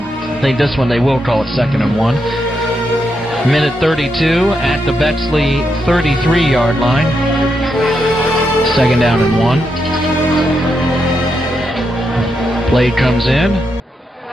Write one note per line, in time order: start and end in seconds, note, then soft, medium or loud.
0.00 3.85 A#1 medium
0.00 3.85 A#2 medium
0.00 0.73 D#4 medium
0.00 0.72 D#5 medium
0.76 1.89 C#4 medium
0.76 1.88 C#5 medium
1.88 3.39 A#4 loud
1.88 2.36 C#5 medium
1.88 3.40 A#5 medium
2.40 2.89 D#5 medium
2.89 3.89 F5 medium
3.39 3.88 F#4 medium
3.39 3.89 F#5 medium
3.88 7.71 A#1 medium
3.88 7.70 A#2 medium
3.88 5.34 F4 medium
3.88 4.37 C#5 medium
3.88 5.31 F5 medium
4.37 4.85 D#5 medium
4.85 5.33 C#5 medium
5.32 5.80 D#4 loud
5.32 5.78 C5 medium
5.32 5.80 D#5 medium
5.79 6.73 F#4 loud
5.79 6.26 A#4 medium
5.79 6.73 F#5 medium
6.24 6.72 C#5 medium
6.71 7.74 C#4 loud
6.71 7.74 C#5 medium
6.71 7.22 D#5 medium
7.21 7.73 C#5 medium
7.72 9.61 E1 medium
7.72 9.61 E2 medium
7.72 9.14 A4 loud
7.72 8.20 C5 medium
7.72 9.14 A5 loud
8.20 8.67 D5 medium
8.69 9.17 C5 medium
9.16 9.65 G4 loud
9.16 9.65 A#4 medium
9.16 9.65 G5 medium
9.65 11.75 F1 medium
9.65 11.75 F2 loud
9.65 10.64 D#4 loud
9.65 10.14 A4 medium
9.65 10.65 D#5 loud
10.14 10.65 C5 medium
10.64 11.74 C4 loud
10.64 11.74 C5 medium
10.64 11.75 D#5 loud
11.73 13.80 A#1 medium
11.73 13.80 A#2 medium
11.73 13.80 A#3 loud
11.73 13.80 A#4 medium
11.73 13.80 C#5 medium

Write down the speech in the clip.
I think this one they will call it 2nd and mm-hmm. one. Minute 32 at the Bexley 33 yard line. Second down and one. Play comes in.